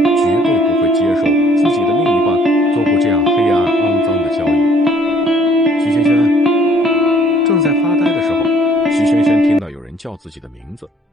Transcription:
\new Staff \with { instrumentName = "Clean electric guitar" } { \time 4/4 \key d \minor \tempo 4 = 75 f'8 e'4 d'8 f'8 f'8 d'8 d'8 | f'8 e'4 d'8 e'8 e'8 d'8 d'8 | f'8 e'4 d'8 e'8 e'8 d'8 d'8 | }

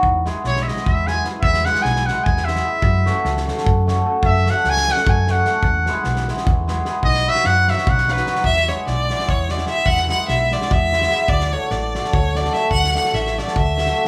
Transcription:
<<
  \new Staff \with { instrumentName = "Trumpet" } { \time 7/8 \key b \mixolydian \tempo 4 = 149 r4 cis''16. e''32 dis''8 e''8 gis''8 r8 | e''8 fis''8 gis''8 fis''8 gis''8 e''4~ | e''4. r2 | e''8 fis''8 gis''8 fis''8 gis''8 fis''4~ |
fis''4. r2 | dis''8 e''8 fis''8 e''8 fis''8 b'4 | \key e \mixolydian r2. r8 | r2. r8 |
r2. r8 | r2. r8 | }
  \new Staff \with { instrumentName = "Violin" } { \time 7/8 \key b \mixolydian r2. r8 | r2. r8 | r2. r8 | r2. r8 |
r2. r8 | r2. r8 | \key e \mixolydian e''8 cis''8 d''4 cis''8 d''8 e''8 | fis''8 fis''8 e''8 d''8 e''4. |
d''8 cis''8 d''4 cis''8 d''8 e''8 | fis''8 fis''8 e''8 d''8 e''4. | }
  \new Staff \with { instrumentName = "Hammered dulcimer" } { \time 7/8 \key b \mixolydian r8 <gis b e' gis'>8 r8 <gis b e' gis'>8 r8 <gis b e' gis'>8 <gis b e' gis'>8 | r8 <gis b e' gis'>8 r8 <gis b e' gis'>8 r8 <gis b e' gis'>8 <gis b e' gis'>8 | r8 <a cis' fis' a'>8 r8 <a cis' fis' a'>8 r8 <a cis' fis' a'>8 <a cis' fis' a'>8 | r8 <a cis' fis' a'>8 r8 <a cis' fis' a'>8 r8 <a cis' fis' a'>8 <a cis' fis' a'>8 |
r8 <gis b e' gis'>8 r8 <gis b e' gis'>8 r8 <gis b e' gis'>8 <gis b e' gis'>8 | r8 <fis b dis' fis'>8 r8 <fis b dis' fis'>8 r8 <fis b dis' fis'>8 <fis b dis' fis'>8 | \key e \mixolydian r8 <gis b e' gis'>8 r8 <gis b e' gis'>8 r8 <gis b e' gis'>8 <gis b e' gis'>8 | r8 <gis b e' gis'>8 r8 <gis b e' gis'>8 r8 <gis b e' gis'>8 <gis b e' gis'>8 |
r8 <a d' fis' a'>8 r8 <a d' fis' a'>8 r8 <a d' fis' a'>8 <a d' fis' a'>8 | r8 <a d' fis' a'>8 r8 <a d' fis' a'>8 r8 <a d' fis' a'>8 <a d' fis' a'>8 | }
  \new Staff \with { instrumentName = "Fingered electric bass" } { \clef bass \time 7/8 \key b \mixolydian e,4 b,,4 e,4. | e,4 b,,4 e,4. | fis,4 cis,4 fis,4. | fis,4 cis,4 fis,4. |
e,4 b,,4 e,4. | b,,4 fis,4 b,,4. | \key e \mixolydian e,4 b,,4 e,4. | e,4 b,,4 e,4. |
d,4 a,,4 d,4. | d,4 a,,4 d,4. | }
  \new DrumStaff \with { instrumentName = "Drums" } \drummode { \time 7/8 bd8 sn8 sn16 sn16 sn16 sn16 bd8 sn8 sn8 | bd16 sn16 sn16 sn16 sn16 sn16 sn8 bd16 sn16 sn16 sn8. | bd8 sn8 sn16 sn16 sn16 sn16 bd8 sn4 | bd8 sn8 sn16 sn16 sn16 sn16 bd8 sn8 sn8 |
bd8 sn8 sn16 sn16 sn16 sn16 bd8 sn8 sn8 | bd16 sn8 sn16 sn8 sn16 sn16 bd16 sn16 sn16 sn16 sn16 sn16 | bd16 sn16 sn8 sn8 sn16 sn16 bd8 sn16 sn16 sn8 | bd16 sn16 sn8 sn8 sn16 sn16 bd8 sn16 sn16 sn8 |
bd16 sn8. sn8 sn16 sn16 bd8 sn16 sn16 sn8 | bd16 sn16 sn16 sn16 sn16 sn16 sn16 sn16 bd8 sn16 sn8. | }
>>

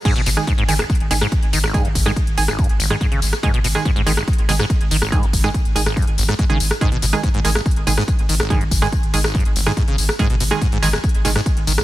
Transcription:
<<
  \new Staff \with { instrumentName = "Synth stab" } { \clef bass \time 4/4 \key gis \minor \tempo 4 = 142 <dis gis gis'>16 r8 <dis gis gis'>16 r8 <dis gis gis'>16 r8. <dis gis gis'>16 r4 r16 | <dis gis gis'>16 r8 <dis gis gis'>16 r8 <dis gis gis'>16 r4 <dis gis gis'>16 r4 | <dis gis gis'>16 r8 <dis gis gis'>16 r8 <dis gis gis'>16 r8. <dis gis gis'>16 r4 r16 | <dis gis gis'>16 r8 <dis gis gis'>16 r8 <dis gis gis'>16 r4. <dis gis gis'>16 r8 |
<dis gis gis'>16 r8 <dis gis gis'>16 r8 <dis gis gis'>16 r8. <dis gis gis'>16 r4 r16 | <dis gis gis'>16 r8 <dis gis gis'>16 r8 <dis gis gis'>16 r4 <dis gis gis'>16 r4 | <dis gis gis'>16 r8 <dis gis gis'>16 r8 <dis gis gis'>16 r8. <dis gis gis'>16 r4 r16 | }
  \new Staff \with { instrumentName = "Acid bass" } { \clef bass \time 4/4 \key gis \minor gis,16 b,16 b,16 r16 gis,16 gis,16 dis16 gis,,16 r8 b,16 gis,16 r8 dis16 gis,,16 | gis,16 fis,16 r16 gis,16 r8. gis,,16 gis,16 r16 gis,,16 gis,16 gis,16 cis16 r8 | gis,16 b,16 b,16 r16 gis,16 gis,16 dis16 gis,,16 r8 b,16 gis,16 r8 dis16 gis,,16 | gis,16 fis,16 r16 gis,16 r8. gis,,16 gis,16 r16 gis,,16 gis,16 gis,16 cis16 r8 |
gis,16 b,16 b,16 r16 gis,16 gis,16 dis16 gis,,16 r8 b,16 gis,16 r8 dis16 gis,,16 | gis,16 fis,16 r16 gis,16 r8. gis,,16 gis,16 r16 gis,,16 gis,16 gis,16 cis16 r8 | gis,16 b,16 b,16 r16 gis,16 gis,16 dis16 gis,,16 r8 b,16 gis,16 r8 dis16 gis,,16 | }
  \new Staff \with { instrumentName = "Sub bass" } { \clef bass \time 4/4 \key gis \minor r16 gis,,16 gis,,16 r8 gis,,16 gis,,16 r8 gis,,16 gis,,16 r8 gis,,16 gis,,16 r16 | r16 gis,,16 gis,,16 r8 gis,,16 gis,,16 r8 gis,,16 gis,,16 r8 gis,,16 gis,,16 r16 | r16 gis,,16 gis,,16 r8 gis,,16 gis,,16 r8 gis,,16 gis,,16 r8 gis,,16 gis,,16 r16 | r16 gis,,16 gis,,16 r8 gis,,16 gis,,16 r8 gis,,16 gis,,16 r8 gis,,16 gis,,16 r16 |
r16 gis,,16 gis,,16 r8 gis,,16 gis,,16 r8 gis,,16 gis,,16 r8 gis,,16 gis,,16 r16 | r16 gis,,16 gis,,16 r8 gis,,16 gis,,16 r8 gis,,16 gis,,16 r8 gis,,16 gis,,16 r16 | r16 gis,,16 gis,,16 r8 gis,,16 gis,,16 r8 gis,,16 gis,,16 r8 gis,,16 gis,,16 r16 | }
  \new DrumStaff \with { instrumentName = "Drums" } \drummode { \time 4/4 <cymc hh bd tamb>16 hh16 <hho cymr tamb>16 <hh ss tamb>16 <hh bd tamb>16 hh16 <hho cymr tamb>16 <hh ss tamb>16 <hh bd tamb>32 hh32 hh16 <hho cymr tamb>16 <hh ss tamb>16 <hh bd tamb>16 hh16 <hho cymr tamb>16 <hh ss tamb>16 | <hh bd tamb>16 hh16 <hho bd cymr tamb>16 <hh ss tamb>16 <hh bd tamb>16 hh16 <hho cymr tamb>16 <hh ss tamb>16 <hh bd tamb>32 hh32 hh16 <hho cymr tamb>16 <ss tamb>16 <hh bd tamb>16 hh16 <hho cymr tamb>16 <hh ss tamb>16 | <hh bd tamb>16 hh16 <hho cymr tamb>16 <ss tamb>16 <hh bd tamb>16 hh16 <hho cymr tamb>16 <hh ss tamb>16 <hh bd tamb>32 hh32 hh16 <hho cymr tamb>16 <hh ss tamb>16 <hh bd tamb>16 hh16 <hho cymr tamb>16 <ss tamb>16 | <hh bd tamb>16 hh16 <hho bd cymr tamb>16 <ss tamb>16 <hh bd tamb>16 hh16 <hho cymr tamb>16 <hh ss tamb>16 <hh bd tamb>32 hh32 hh16 <hho cymr tamb>16 <hh ss tamb>16 <hh bd tamb>16 hh16 <hho cymr tamb>16 <hh ss tamb>16 |
<hh bd tamb>16 hh16 <hho cymr tamb>16 <ss tamb>16 <hh bd tamb>16 hh16 <hho cymr tamb>16 <ss tamb>16 <hh bd tamb>32 hh32 hh16 <hho cymr tamb>16 <hh ss tamb>16 <hh bd tamb>16 hh16 <hho cymr tamb>16 <hh ss tamb>16 | <hh bd tamb>16 hh16 <hho bd cymr tamb>16 <hh ss>16 <hh bd tamb>16 hh16 <hho cymr tamb>16 <hh ss tamb>16 <hh bd tamb>32 hh32 hh16 <hho cymr tamb>16 <ss tamb>16 <hh bd tamb>16 hh16 <hho cymr tamb>16 <ss tamb>16 | <hh bd tamb>16 hh16 <hho cymr tamb>16 <ss tamb>16 <hh bd tamb>16 hh16 <hho cymr tamb>16 <hh ss tamb>16 <hh bd tamb>32 hh32 hh16 <hho cymr tamb>16 <hh ss tamb>16 <hh bd tamb>16 hh16 <hho cymr tamb>16 <hh ss tamb>16 | }
>>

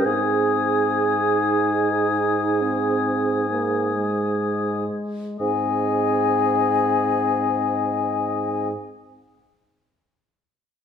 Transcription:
<<
  \new Staff \with { instrumentName = "Flute" } { \time 4/4 \key aes \major \tempo 4 = 44 ees'''2.~ ees'''8 r8 | aes''1 | }
  \new Staff \with { instrumentName = "Oboe" } { \time 4/4 \key aes \major aes''2.~ aes''8 r8 | ees''1 | }
  \new Staff \with { instrumentName = "Clarinet" } { \time 4/4 \key aes \major aes'2. r4 | aes'1 | }
  \new Staff \with { instrumentName = "French horn" } { \time 4/4 \key aes \major c'4 ees'4 \tuplet 3/2 { c'4 bes8 } aes4 | c'1 | }
  \new Staff \with { instrumentName = "Bassoon" } { \clef bass \time 4/4 \key aes \major aes,2.~ aes,8 r8 | aes,1 | }
>>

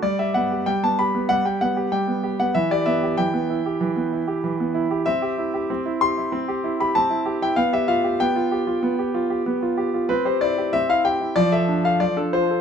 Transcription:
\new Staff \with { instrumentName = "Grand piano" } { \time 4/4 \key e \minor \tempo 4 = 95 << { d''16 e''16 fis''8 g''16 a''16 b''8 fis''16 g''16 fis''8 g''8. fis''16 | e''16 d''16 e''8 g''2. | \key c \major e''4. c'''4~ c'''16 b''16 a''8. g''16 | f''16 e''16 f''8 g''2~ g''8 r8 |
b'16 c''16 d''8 e''16 f''16 g''8 d''16 e''8 f''16 d''16 a'16 c''8 | } \\ { g16 g'16 b16 g'16 g16 b16 g'16 b16 g16 g'16 b16 g'16 g16 b16 g'16 b16 | e16 g'16 b16 g'16 e16 b16 e'16 g'16 e16 b16 e'16 g'16 e16 b16 e'16 g'16 | c'16 g'16 e'16 g'16 c'16 e'16 g'16 e'16 c'16 g'16 e'16 g'16 c'16 e'16 g'16 e'16 | b16 g'16 f'16 g'16 b16 f'16 g'16 f'16 b16 g'16 f'16 g'16 b16 f'16 g'16 f'16 |
c'16 g'16 e'16 g'16 c'16 e'16 g'16 e'16 f16 a'16 d'16 a'16 f16 d'16 f'16 a'16 | } >> }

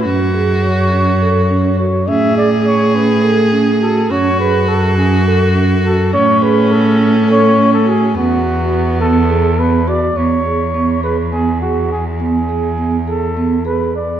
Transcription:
<<
  \new Staff \with { instrumentName = "Flugelhorn" } { \time 7/8 \key e \mixolydian \tempo 4 = 104 b'16 r8. cis''2 cis''8 | e''8 d''8 cis''8 b'8 r4 a'8 | cis''8 b'8 a'8 gis'8 r4 a'8 | cis''8 b'8 a'4 cis''8. a'16 gis'8 |
fis'4. a'4 b'8 d''8 | cis''4. b'8 gis'8 fis'8 gis'8 | gis'4. a'4 b'8 d''8 | }
  \new Staff \with { instrumentName = "Viola" } { \time 7/8 \key e \mixolydian fis'2. r8 | gis'2.~ gis'8 | fis'2.~ fis'8 | cis'2.~ cis'8 |
b2. r8 | r2. r8 | r2. r8 | }
  \new Staff \with { instrumentName = "Vibraphone" } { \time 7/8 \key e \mixolydian cis'8 gis'4 cis'8 a'8 cis'8 fis'8 | cis'8 gis'4 cis'8 a'8 cis'8 fis'8 | cis'8 gis'4 cis'8 a'8 cis'8 fis'8 | cis'8 gis'4 cis'8 a'8 cis'8 fis'8 |
b8 fis'4 b8 gis'8 b8 fis'8 | b8 gis'8 b8 gis'8 b8 gis'4 | b8 gis'8 b8 gis'8 b8 gis'4 | }
  \new Staff \with { instrumentName = "Cello" } { \clef bass \time 7/8 \key e \mixolydian fis,2.~ fis,8 | a,2.~ a,8 | fis,2.~ fis,8 | a,2.~ a,8 |
e,2.~ e,8 | e,2.~ e,8~ | e,2.~ e,8 | }
>>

